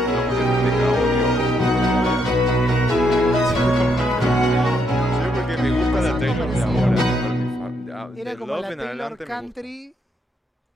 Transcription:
Already playing: double bass section B1, cello section B2, harp B2 F#3 A#3 A#4 C#5 F#5 C#6, viola section C#4 A#4, clarinet C#4, violin section F#5
0.07 cor anglais E4, harp F#4, french horn section G#4, flute section G#5, violin section G#5
0.18 harp A#3
0.28 double bass section B1, harp B2, cello section B2, cor anglais D#4, viola section D#4 A#4, french horn section G4, violin section D#5 G5, flute section G5
0.40 harp G3
0.50 harp A#3, viola section D#4 A#4, violin section D#5
0.61 harp D#4
0.71 cor anglais E4, french horn section G#4, harp D#5, flute section G#5, violin section G#5
0.83 harp A#4
0.94 double bass section B1, cello section B2, cor anglais G4, french horn section A#4, harp D#5, flute section A#5, violin section A#5
1.05 harp D#6
1.16 viola section D#4 A#4, harp D#5, violin section D#5
1.27 harp D#4
1.36 harp A#3, cor anglais D#4, french horn section G4, flute section G5, violin section G5
1.48 harp G3
1.58 double bass section B1, harp B2, cello section B2, timpani B2, clarinet D#4, cor anglais D#4, viola section D#4 B4, french horn section F#4, flute section F#5, violin section F#5
1.70 harp F#3
1.81 harp B3, viola section D#4 B4, violin section F#5
1.91 harp D#4
2.02 viola section D#4 B4, harp F#4, cor anglais A#4, french horn section C#5, violin section F#5 C#6, flute section C#6
2.14 harp D#4
2.24 double bass section B1, cello section B2, viola section D#4 B4, cor anglais F#4, french horn section B4, harp D#5, violin section F#5 B5, flute section B5
2.35 harp F#5
2.46 viola section D#4 B4, harp D#5, violin section F#5
2.68 harp D#4, viola section D#4 B4, cor anglais F#4, french horn section A#4, violin section F#5 A#5, flute section A#5
2.89 double bass section B1, harp B2, cello section B2, clarinet E4, viola section E4 B4, cor anglais E4, french horn section G#4, violin section E5 G#5, flute section G#5
3.01 harp G#3
3.11 harp B3, viola section E4 B4, violin section E5
3.24 harp E4
3.33 viola section E4 B4, cor anglais B4, french horn section D#5, violin section E5 D#6, flute section D#6
3.45 harp E4
3.54 double bass section B1, cello section B2, clarinet G#3, viola section E4 B4, cor anglais A#4, french horn section C#5, violin section E5 C#6, harp E5, flute section C#6
3.67 harp G#5
3.75 viola section E4 B4, violin section E5
3.89 harp B4
3.98 viola section E4 B4, harp E4, cor anglais G#4, french horn section B4, violin section E5 B5, flute section B5
4.11 harp B3
4.19 double bass section B1, cello section B2, timpani B2, harp B2, cor anglais C#4, viola section C#4 A#4, french horn section F#4, flute section F#5, violin section F#5
4.33 harp F#3
4.42 viola section C#4 A#4, violin section F#5
4.55 harp F#4
4.64 viola section C#4 A#4, cor anglais F#4, french horn section A#4, harp A#4, violin section F#5 A#5, flute section A#5
4.77 harp C#5
4.85 cello section B2, viola section C#4 A#4, clarinet C#4, cor anglais E4, french horn section G#4, harp F#5, violin section F#5 G#5, flute section G#5
4.89 double bass section B1
5.00 harp A#5
5.10 viola section C#4 A#4, harp F#5, violin section F#5
5.19 cor anglais D#4, french horn section F#4, flute section F#5, violin section F#5
5.23 harp A#4
5.32 cor anglais A#3, french horn section C#4, viola section C#4 A#4, harp F#4, flute section C#5, violin section C#5 F#5
5.46 harp C#4
5.56 double bass section B1, cello section B2, harp B2, timpani B2, cor anglais B3, viola section B3 B4, clarinet B3, french horn section D#4, flute section D#5, violin section D#5 F#5
5.65 timpani B2, harp F#3
5.73 timpani B2
5.79 timpani B2, viola section B3 B4, harp B3, violin section F#5
5.89 timpani B2, harp F#4
5.97 timpani B2
6.03 timpani B2, viola section B3 B4, harp B4, violin section F#5
6.14 timpani B2, harp F#4
6.22 timpani B2, viola section B3
6.26 double bass section B1, cello section B2, timpani B2, harp F#5, violin section F#5
6.38 timpani B2, harp B5
6.46 timpani B2, viola section C#4
6.52 timpani B2, harp F#5, violin section F#5
6.63 timpani B2, harp B4
6.70 timpani B2, viola section D#4
6.76 timpani B2, harp F#4, violin section F#5
6.86 timpani B2, harp B3
6.95 double bass section B1, harp B2 B3 D#4, cello section B2, timpani B2, flute section D#4, viola section D#4 B4, french horn section B4, cor anglais B4, violin section B4 F#5
7.01 harp F#4 F#5

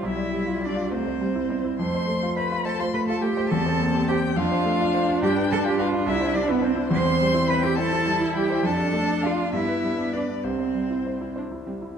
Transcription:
Already playing: viola G3
0.03 grand piano B1, cello E4, violin E5
0.17 grand piano D5
0.32 grand piano G3
0.46 grand piano F4
0.61 grand piano D5
0.65 cello D4, violin D5
0.76 grand piano F4
0.91 grand piano C2, viola A3, cello C4, violin C5
1.06 grand piano C5
1.21 viola G3, grand piano G3
1.35 grand piano E4
1.49 viola B3, grand piano C5
1.64 grand piano E4
1.77 grand piano F2, viola A3, cello C5, violin C6
1.95 grand piano C5
2.07 grand piano A3
2.23 grand piano F4
2.36 cello B4, grand piano C5, violin B5
2.51 grand piano F4
2.65 cello A4, grand piano C5, violin A5
2.79 grand piano F4, cello C5, violin C6
2.94 grand piano A3, cello B4, violin B5
3.08 grand piano F4, cello A4, violin A5
3.22 grand piano A3, cello G4, violin G5
3.37 grand piano C5
3.49 grand piano E2, viola C4, cello A4, violin A5
3.66 grand piano C5
3.79 grand piano A#3
3.94 grand piano G4
4.08 cello G4, grand piano C5, violin G5
4.22 grand piano G4
4.36 grand piano F2, viola D4, cello F4, violin F5
4.51 grand piano C5
4.65 grand piano A3
4.81 grand piano F4
4.94 grand piano C5
5.08 grand piano F4
5.22 grand piano G2, cello G4, violin G5
5.37 grand piano B4
5.51 grand piano G3, cello A4, violin A5
5.64 grand piano F4, cello G4, violin G5
5.78 cello F4, grand piano B4, violin F5
5.93 grand piano F4
6.06 grand piano C2, cello E4, violin E5
6.21 grand piano C5
6.35 grand piano G3, cello D4, violin D5
6.49 cello B3, grand piano E4, violin B4
6.62 cello C4, grand piano C5, violin C5
6.76 grand piano E4
6.91 grand piano E2, viola C4, cello C5, violin C6
7.06 grand piano C5
7.20 grand piano G3
7.34 grand piano E4
7.48 cello B4, grand piano C5, violin B5
7.62 grand piano E4, cello G4, violin G5
7.76 viola E4, cello A4, grand piano C5, violin A5
7.93 grand piano E4
8.06 grand piano G3
8.21 grand piano E4
8.35 grand piano G3, cello G4, violin G5
8.50 grand piano C5
8.63 grand piano F2, viola D4, cello A4, violin A5
8.78 grand piano D5
8.93 grand piano A3
9.08 grand piano D4
9.22 cello F4, grand piano D5, violin F5
9.38 grand piano D4
9.52 grand piano G2, viola B3, cello E4, violin E5
9.68 grand piano B4
9.83 grand piano G3
9.98 grand piano D4
10.13 cello D4, grand piano B4, violin D5
10.29 grand piano D4
10.44 grand piano C2, viola C4, cello C4, violin C5
10.59 grand piano C5
10.74 grand piano G3
10.90 grand piano E4
11.06 grand piano C5
11.21 grand piano E4
11.36 viola D4, grand piano C5
11.52 grand piano E4
11.67 grand piano G3, viola C4
11.82 grand piano E4

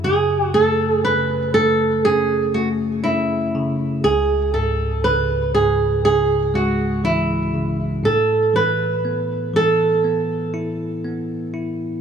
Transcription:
Already playing: tine electric piano F#2
0.04 tine electric piano C#3, nylon-string guitar G#4
0.54 tine electric piano A3, nylon-string guitar A4
0.92 nylon-string guitar G#4
1.04 tine electric piano C#3, nylon-string guitar B4
1.54 tine electric piano A3, nylon-string guitar A4
2.05 tine electric piano C#4, nylon-string guitar G#4
2.54 tine electric piano A3, nylon-string guitar F#4
3.04 tine electric piano C#4, nylon-string guitar E4
3.55 tine electric piano C#3
4.04 tine electric piano C#2, nylon-string guitar G#4
4.54 tine electric piano G#2, nylon-string guitar A4
5.04 tine electric piano C#3, nylon-string guitar B4
5.55 tine electric piano G#2, nylon-string guitar G#4
6.05 tine electric piano C#3, nylon-string guitar G#4
6.54 tine electric piano G#3, nylon-string guitar F#4
7.04 tine electric piano E3, nylon-string guitar E4
7.54 tine electric piano C#3
8.04 tine electric piano A2, nylon-string guitar A4
8.54 tine electric piano E3, nylon-string guitar B4
9.05 tine electric piano B3
9.54 tine electric piano E3, nylon-string guitar A4
10.04 tine electric piano B3
10.54 tine electric piano E4
11.04 tine electric piano B3
11.54 tine electric piano E4

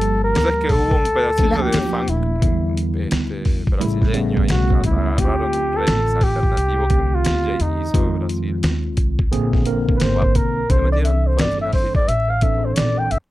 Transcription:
Already playing: upright bass G1, tine electric piano F3 G3 A#3 G4, flugelhorn A4
0.01 closed hi-hat
0.24 flugelhorn A#4
0.35 upright bass D2, snare, closed hi-hat
0.69 upright bass C2, flugelhorn A4, kick, open hi-hat
0.91 kick
1.05 upright bass D2, closed hi-hat
1.38 tine electric piano F3 A3 A#3 D4, kick, closed hi-hat
1.62 flugelhorn G4
1.72 upright bass D#2, snare, closed hi-hat
2.08 upright bass D#1, flugelhorn E4, closed hi-hat
2.41 upright bass E2, tine electric piano D3 F#3 B3 E4, kick, closed hi-hat
2.48 tine electric piano G3
2.77 closed hi-hat
3.11 upright bass D2, snare, closed hi-hat
3.45 upright bass E2, kick, open hi-hat
3.67 kick
3.80 upright bass A1, tine electric piano C#3 G3 A3 E4, closed hi-hat
4.02 kick, snare
4.14 tine electric piano C#3 G3 A3 B3, closed hi-hat
4.37 kick
4.48 upright bass B1, flugelhorn F#4, snare, closed hi-hat
4.70 kick
4.84 upright bass C#2, flugelhorn E4, kick, closed hi-hat
5.17 upright bass D2, tine electric piano D3 A3 C4 E4, flugelhorn G4, kick, closed hi-hat
5.25 tine electric piano F4
5.53 closed hi-hat
5.77 flugelhorn A4
5.87 upright bass A1, snare, closed hi-hat
6.21 flugelhorn G4, kick, open hi-hat
6.43 kick
6.57 upright bass C2, closed hi-hat
6.90 tine electric piano D3 A3 C4 G4, kick, closed hi-hat
7.15 flugelhorn F4
7.25 upright bass D2, snare, closed hi-hat
7.60 upright bass E2, flugelhorn D#4, closed hi-hat
7.94 upright bass F2, tine electric piano D#3 G#3 C4 F4, kick, closed hi-hat
8.29 closed hi-hat
8.63 upright bass D#2, snare, closed hi-hat
8.97 upright bass C2, kick, closed hi-hat
9.19 kick
9.31 upright bass A#1, tine electric piano D3 A#3 C4 G#4, closed hi-hat
9.53 kick, snare
9.65 tine electric piano D3 A#3 C4 A#4, closed hi-hat
9.89 kick
9.97 flugelhorn B4, closed hi-hat
10.01 upright bass G#1, flugelhorn C5, snare
10.22 kick
10.35 upright bass B1, flugelhorn A#4, kick, closed hi-hat
10.69 upright bass C2, tine electric piano D#3 C4 D4 A4, flugelhorn C5, kick, closed hi-hat
10.76 tine electric piano E3
10.92 flugelhorn D5
11.04 flugelhorn E5, closed hi-hat
11.27 flugelhorn C5
11.39 upright bass G1, flugelhorn D5, snare, closed hi-hat
11.61 flugelhorn E5
11.73 flugelhorn C5, kick, open hi-hat
11.95 flugelhorn D5, kick
12.08 upright bass A1, flugelhorn E5, closed hi-hat
12.30 flugelhorn F5
12.41 tine electric piano E3 C4 D4 A4, flugelhorn E5, kick, closed hi-hat
12.65 flugelhorn C5
12.74 upright bass A#1, flugelhorn C#5 D5, snare, closed hi-hat
12.99 flugelhorn G5
13.11 upright bass A1, flugelhorn E5, closed hi-hat

